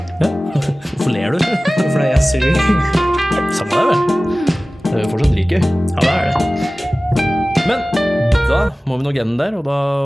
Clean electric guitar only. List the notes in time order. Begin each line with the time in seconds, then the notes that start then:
0.23 F3 A3 D#4 G4
1.00 F3 A3 D#4 G4
1.77 F3 A3 D#4 G4
2.54 F3 A3 D#4 G4
3.31 F3 A3 D#4 G4
4.08 F3 A3 D#4 G4
4.85 F3 A3 D#4 G4
5.61 F3 A3 D#4 G4
6.39 F3 A3 D#4 G4
7.16 F3 A3 D#4 G4
7.93 F3 A3 D#4 G4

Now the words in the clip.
ja. Hvorfor ler du? Fordi jeg suger. Samme det, vel. Det er jo fortsatt dritgøy. Ja, det er det. Men da må vi nå gjennom der, og da